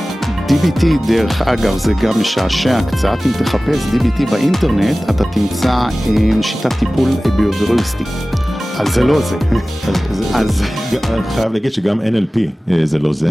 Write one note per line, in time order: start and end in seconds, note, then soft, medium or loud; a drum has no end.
0.00 0.11 F3 medium
0.00 0.11 G#3 medium
0.00 0.11 C4 medium
0.00 0.11 D4 loud
0.00 0.11 F4 loud
0.00 0.73 A#4 medium
0.00 0.73 G#5 medium
0.00 0.73 D6 medium
0.09 0.29 D4 medium
0.09 0.29 F4 medium
0.09 0.23 G4 medium
0.09 0.29 G#4 medium
0.09 0.30 A#4 medium
0.09 closed hi-hat medium
0.09 low conga medium
0.09 cabasa medium
0.09 shaker medium
0.22 0.64 F4 medium
0.22 kick loud
0.22 clap loud
0.22 closed hi-hat medium
0.22 cabasa soft
0.22 shaker medium
0.36 0.47 F2 loud
0.36 0.47 F3 loud
0.36 0.48 G#3 medium
0.36 0.48 C4 medium
0.36 0.48 D4 loud
0.36 high woodblock medium
0.36 shaker medium
0.48 0.71 F2 loud
0.48 0.72 F3 medium
0.48 0.72 G#3 medium
0.48 0.73 C4 medium
0.48 0.73 D4 loud
0.48 muted clean electric guitar stroke soft
0.48 open hi-hat loud
0.48 cabasa medium
0.63 muted clean electric guitar stroke medium
0.63 closed hi-hat medium
0.63 cabasa medium
0.63 shaker medium
0.75 1.13 D#2 loud
0.75 0.92 G3 loud
0.75 0.92 A#3 medium
0.75 1.17 C4 loud
0.75 0.92 C4 medium
0.75 1.17 D#4 medium
0.75 0.93 F4 loud
0.75 1.18 G4 loud
0.75 1.18 A#4 loud
0.75 2.90 C5 medium
0.75 2.90 G5 medium
0.75 2.90 D#6 medium
0.75 kick loud
0.75 closed hi-hat medium
0.75 cabasa soft
0.75 shaker medium
0.91 high woodblock medium
0.91 shaker medium
1.03 open hi-hat loud
1.03 cabasa loud
1.17 1.39 D#2 loud
1.17 1.32 G3 medium
1.17 1.32 A#3 medium
1.17 1.32 C4 medium
1.17 1.32 F4 medium
1.17 closed hi-hat medium
1.17 high conga medium
1.17 cabasa medium
1.17 shaker medium
1.30 kick loud
1.30 clap loud
1.30 closed hi-hat medium
1.30 low conga medium
1.30 cabasa soft
1.30 shaker medium
1.45 1.55 G2 loud
1.45 shaker soft
1.56 1.94 D#1 medium
1.56 1.73 G3 medium
1.56 1.74 A#3 medium
1.56 1.74 C4 medium
1.56 1.74 F4 medium
1.56 muted clean electric guitar stroke soft
1.56 open hi-hat loud
1.56 cabasa loud
1.72 closed hi-hat medium
1.72 cabasa medium
1.72 shaker medium
1.84 2.05 C4 medium
1.84 2.05 D#4 medium
1.84 2.05 G4 medium
1.84 2.06 A#4 loud
1.84 kick loud
1.84 closed hi-hat medium
1.84 cabasa soft
1.84 shaker medium
1.99 2.09 G3 medium
1.99 2.09 A#3 medium
1.99 2.09 C4 medium
1.99 2.09 F4 loud
1.99 clap soft
1.99 shaker soft
2.11 2.27 G3 medium
2.11 2.27 A#3 medium
2.11 2.27 C4 medium
2.11 2.28 F4 loud
2.11 open hi-hat loud
2.11 cabasa loud
2.11 high woodblock medium
2.25 2.45 C4 medium
2.25 2.46 D#4 medium
2.25 2.46 G4 medium
2.25 2.46 A#4 loud
2.25 closed hi-hat medium
2.25 cabasa medium
2.25 shaker medium
2.38 kick loud
2.38 clap loud
2.38 closed hi-hat medium
2.38 high tom medium
2.38 cabasa soft
2.38 shaker medium
2.52 2.63 G3 loud
2.52 2.63 A#3 medium
2.52 2.64 C4 medium
2.52 2.64 F4 loud
2.52 high tom medium
2.52 low conga medium
2.52 high woodblock medium
2.52 shaker medium
2.65 2.77 G2 loud
2.65 2.89 G3 medium
2.65 2.89 A#3 medium
2.65 2.89 C4 medium
2.65 2.89 F4 loud
2.65 muted clean electric guitar stroke soft
2.65 open hi-hat loud
2.65 cabasa medium
2.79 2.90 C2 medium
2.79 muted clean electric guitar stroke medium
2.79 closed hi-hat medium
2.79 mid tom medium
2.79 high conga medium
2.79 cabasa medium
2.79 shaker medium
2.91 3.29 F2 loud
2.91 3.08 E3 loud
2.91 3.08 G3 medium
2.91 3.08 A3 medium
2.91 3.08 C4 loud
2.91 2.97 E4 loud
2.91 6.94 A4 medium
2.91 3.22 C5 loud
2.91 6.94 F5 medium
2.91 5.07 E6 medium
2.91 kick loud
2.91 closed hi-hat medium
2.91 cabasa soft
2.91 shaker medium
3.07 3.11 F4 medium
3.07 high woodblock medium
3.07 shaker soft
3.20 3.27 A4 medium
3.20 3.77 A4 loud
3.20 open hi-hat loud
3.20 cabasa loud
3.34 3.55 F2 loud
3.34 3.48 E3 medium
3.34 3.48 G3 medium
3.34 3.48 A3 medium
3.34 3.48 C4 medium
3.34 3.40 C5 medium
3.34 closed hi-hat medium
3.34 high conga medium
3.34 cabasa medium
3.34 shaker medium
3.46 3.51 F4 loud
3.46 kick loud
3.46 clap loud
3.46 closed hi-hat medium
3.46 cabasa soft
3.46 shaker medium
3.61 3.71 A2 medium
3.61 3.68 E4 medium
3.61 shaker soft
3.73 4.10 F1 medium
3.73 3.89 E3 medium
3.73 3.89 G3 medium
3.73 3.89 A3 medium
3.73 3.90 C4 loud
3.73 3.81 F4 medium
3.73 4.03 G4 loud
3.73 open hi-hat loud
3.73 cabasa loud
3.87 3.95 A4 medium
3.87 closed hi-hat medium
3.87 cabasa medium
3.87 shaker medium
4.00 4.82 F4 medium
4.00 4.08 C5 loud
4.00 kick loud
4.00 closed hi-hat medium
4.00 cabasa soft
4.00 shaker medium
4.14 4.25 E3 medium
4.14 4.25 G3 medium
4.14 4.25 A3 medium
4.14 4.25 C4 loud
4.14 4.19 E5 medium
4.14 low conga medium
4.14 shaker soft
4.26 4.43 E3 medium
4.26 4.43 G3 medium
4.26 4.43 A3 medium
4.26 4.43 C4 loud
4.26 4.35 E4 medium
4.26 open hi-hat loud
4.26 cabasa loud
4.26 high woodblock medium
4.42 4.49 F4 medium
4.42 closed hi-hat medium
4.42 low conga loud
4.42 cabasa medium
4.42 shaker medium
4.54 4.62 A4 medium
4.54 kick loud
4.54 clap loud
4.54 closed hi-hat medium
4.54 shaker medium
4.69 4.79 F2 loud
4.69 4.80 E3 loud
4.69 4.80 G3 medium
4.69 4.80 A3 medium
4.69 4.80 C4 loud
4.69 4.76 C5 medium
4.69 high woodblock medium
4.69 shaker medium
4.81 5.03 F2 loud
4.81 5.05 E3 medium
4.81 5.05 G3 medium
4.81 5.05 A3 medium
4.81 5.05 C4 medium
4.81 4.86 E5 loud
4.81 open hi-hat loud
4.81 cabasa medium
4.96 5.03 E4 medium
4.96 closed hi-hat medium
4.96 cabasa medium
4.96 shaker medium
5.08 5.45 F2 loud
5.08 5.24 D#3 loud
5.08 5.25 G3 medium
5.08 5.25 A3 medium
5.08 5.25 C4 loud
5.08 5.13 D#4 loud
5.08 6.96 D#6 medium
5.08 kick loud
5.08 closed hi-hat medium
5.08 cabasa soft
5.08 shaker medium
5.24 5.27 F4 medium
5.24 high woodblock medium
5.24 shaker soft
5.36 5.43 A4 medium
5.36 open hi-hat loud
5.36 cabasa medium
5.49 5.71 F2 loud
5.49 5.64 D#3 medium
5.49 5.64 G3 medium
5.49 5.64 A3 medium
5.49 5.65 C4 medium
5.49 5.57 C5 medium
5.49 closed hi-hat medium
5.49 high conga medium
5.49 cabasa medium
5.49 shaker medium
5.63 5.67 F4 loud
5.63 kick loud
5.63 clap loud
5.63 closed hi-hat medium
5.63 low conga medium
5.63 cabasa soft
5.63 shaker medium
5.77 5.87 A2 medium
5.77 5.84 D#4 medium
5.77 shaker medium
5.89 6.26 F1 medium
5.89 6.06 D#3 medium
5.89 6.06 G3 medium
5.89 6.06 A3 medium
5.89 6.06 C4 loud
5.89 5.97 F4 medium
5.89 open hi-hat loud
5.89 cabasa medium
6.05 6.11 A4 medium
6.05 closed hi-hat medium
6.05 cabasa medium
6.05 shaker medium
6.17 6.24 C5 loud
6.17 kick loud
6.17 closed hi-hat medium
6.17 cabasa soft
6.17 shaker medium
6.31 6.41 D#3 medium
6.31 6.41 G3 medium
6.31 6.41 A3 medium
6.31 6.42 C4 loud
6.31 6.35 D#5 medium
6.31 clap soft
6.31 shaker medium
6.44 6.60 D#3 medium
6.44 6.60 G3 medium
6.44 6.60 A3 medium
6.44 6.60 C4 loud
6.44 6.52 D#4 medium
6.44 open hi-hat loud
6.44 cabasa medium
6.44 high woodblock medium
6.58 6.65 F4 medium
6.58 closed hi-hat medium
6.58 cabasa medium
6.58 shaker medium
6.71 6.78 A4 medium
6.71 kick loud
6.71 clap loud
6.71 closed hi-hat medium
6.71 shaker medium
6.85 6.95 F2 loud
6.85 6.96 D#3 loud
6.85 6.96 G3 medium
6.85 6.96 A3 medium
6.85 6.97 C4 loud
6.85 6.92 C5 medium
6.85 low conga medium
6.85 high woodblock medium
6.85 shaker soft
6.97 7.20 F2 loud
6.97 7.21 F3 medium
6.97 7.21 G#3 medium
6.97 7.22 C4 medium
6.97 7.22 D4 loud
6.97 9.39 A#4 medium
6.97 7.03 D5 loud
6.97 9.39 G#5 medium
6.97 9.39 D6 medium
6.97 open hi-hat loud
6.97 cabasa medium
7.12 7.19 D4 medium
7.12 closed hi-hat medium
7.12 cabasa medium
7.12 shaker medium
7.24 7.61 F2 loud
7.24 7.41 F3 loud
7.24 7.41 G#3 medium
7.24 7.41 C4 medium
7.24 7.41 D4 loud
7.24 7.30 D4 loud
7.24 7.50 D5 loud
7.24 kick loud
7.24 closed hi-hat medium
7.24 cabasa soft
7.24 shaker medium
7.39 7.44 F4 medium
7.39 high woodblock medium
7.39 shaker soft
7.52 7.60 G#4 medium
7.52 8.02 C5 loud
7.52 open hi-hat loud
7.52 cabasa loud
7.66 7.87 F2 loud
7.66 7.80 F3 medium
7.66 7.81 G#3 medium
7.66 7.81 C4 medium
7.66 7.81 D4 medium
7.66 7.73 A#4 medium
7.66 closed hi-hat medium
7.66 high conga medium
7.66 cabasa medium
7.66 shaker medium
7.79 7.84 F4 loud
7.79 kick loud
7.79 clap loud
7.79 closed hi-hat medium
7.79 shaker medium
7.93 8.03 G#2 medium
7.93 8.00 D4 medium
7.93 shaker soft
8.05 8.43 F1 medium
8.05 8.21 F3 medium
8.05 8.22 G#3 medium
8.05 8.22 C4 medium
8.05 8.22 D4 medium
8.05 8.14 F4 medium
8.05 8.34 A#4 loud
8.05 open hi-hat loud
8.05 cabasa medium
8.20 8.27 G#4 medium
8.20 closed hi-hat medium
8.20 cabasa medium
8.20 shaker medium
8.32 8.41 A#4 loud
8.32 8.61 D5 loud
8.32 kick loud
8.32 closed hi-hat medium
8.32 cabasa soft
8.32 shaker medium
8.47 8.57 F3 medium
8.47 8.58 G#3 medium
8.47 8.58 C4 medium
8.47 8.58 D4 loud
8.47 8.52 D5 medium
8.47 low conga medium
8.47 shaker medium
8.59 8.76 F3 medium
8.59 8.76 G#3 medium
8.59 8.76 C4 medium
8.59 8.68 D4 medium
8.59 8.76 D4 loud
8.59 9.14 A#4 loud
8.59 open hi-hat loud
8.59 cabasa medium
8.59 high woodblock medium
8.74 8.81 F4 medium
8.74 closed hi-hat medium
8.74 low conga medium
8.74 cabasa soft
8.74 shaker medium
8.86 8.95 G#4 medium
8.86 kick loud
8.86 clap loud
8.86 closed hi-hat medium
8.86 cabasa soft
8.86 shaker medium
9.01 9.11 F2 loud
9.01 9.12 F3 loud
9.01 9.12 G#3 medium
9.01 9.13 C4 medium
9.01 9.13 D4 loud
9.01 9.08 A#4 medium
9.01 high woodblock medium
9.01 shaker soft
9.13 9.36 F2 loud
9.13 9.37 F3 medium
9.13 9.37 G#3 medium
9.13 9.38 C4 medium
9.13 9.38 D4 loud
9.13 9.41 G#4 medium
9.13 9.19 D5 loud
9.13 open hi-hat loud
9.13 cabasa loud
9.28 9.35 D4 medium
9.28 closed hi-hat medium
9.28 cabasa medium
9.28 shaker medium
9.41 9.78 D#2 loud
9.41 9.57 G3 loud
9.41 9.57 A#3 medium
9.41 9.57 C4 medium
9.41 9.46 D#4 loud
9.41 9.57 F4 loud
9.41 11.44 C5 medium
9.41 11.44 G5 medium
9.41 11.44 D#6 medium
9.41 kick loud
9.41 closed hi-hat medium
9.41 cabasa soft
9.41 shaker medium
9.55 9.60 G4 medium
9.55 high woodblock medium
9.55 shaker medium
9.67 9.76 A#4 medium
9.67 open hi-hat loud
9.67 cabasa medium
9.82 10.03 D#2 loud
9.82 9.97 G3 medium
9.82 9.97 A#3 medium
9.82 9.97 C4 medium
9.82 9.97 F4 medium
9.82 9.89 C5 medium
9.82 closed hi-hat medium
9.82 high conga loud
9.82 cabasa soft
9.82 shaker medium
9.94 10.00 G4 loud
9.94 kick loud
9.94 clap loud
9.94 closed hi-hat medium
9.94 low conga medium
9.94 cabasa soft
9.94 shaker medium
10.10 10.20 G2 medium
10.10 10.16 D#4 medium
10.10 shaker medium
10.21 10.59 D#1 medium
10.21 10.38 G3 medium
10.21 10.38 A#3 medium
10.21 10.38 C4 medium
10.21 10.38 F4 loud
10.21 10.30 G4 medium
10.21 open hi-hat loud
10.21 cabasa medium
10.36 10.43 A#4 medium
10.36 closed hi-hat medium
10.36 cabasa medium
10.36 shaker medium
10.49 10.57 C5 loud
10.49 kick loud
10.49 closed hi-hat medium
10.49 cabasa soft
10.49 shaker medium
10.63 10.74 G3 medium
10.63 10.74 A#3 medium
10.63 10.74 C4 medium
10.63 10.74 F4 loud
10.63 10.68 D#5 medium
10.63 clap soft
10.63 shaker medium
10.76 10.84 D#5 loud
10.76 open hi-hat loud
10.76 cabasa medium
10.76 high woodblock medium
10.91 11.01 A#1 soft
10.91 10.97 D#4 medium
10.91 closed hi-hat medium
10.91 cabasa soft
10.91 shaker medium
11.03 11.40 A#1 loud
11.03 11.16 G3 loud
11.03 11.16 A#3 medium
11.03 11.16 C4 medium
11.03 11.15 D#4 loud
11.03 11.16 F4 loud
11.03 kick loud
11.03 clap loud
11.03 closed hi-hat medium
11.03 shaker medium
11.17 11.40 G3 medium
11.17 11.41 A#3 medium
11.17 11.41 C4 medium
11.17 11.25 D#4 loud
11.17 11.41 F4 loud
11.17 low conga medium
11.17 high woodblock medium
11.17 shaker soft
11.30 11.41 A#4 medium
11.30 open hi-hat loud
11.30 cabasa medium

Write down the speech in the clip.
DBT דרך אגב זה גם משעשע קצת, אם תחפש DBT באינטרנט אתה תמצא אה, שיטת טיפול אה, ביוביריסטי. אז זה לא זה. אז, זה, אז- זה, חייב להגיד שגם NLP זה לא זה.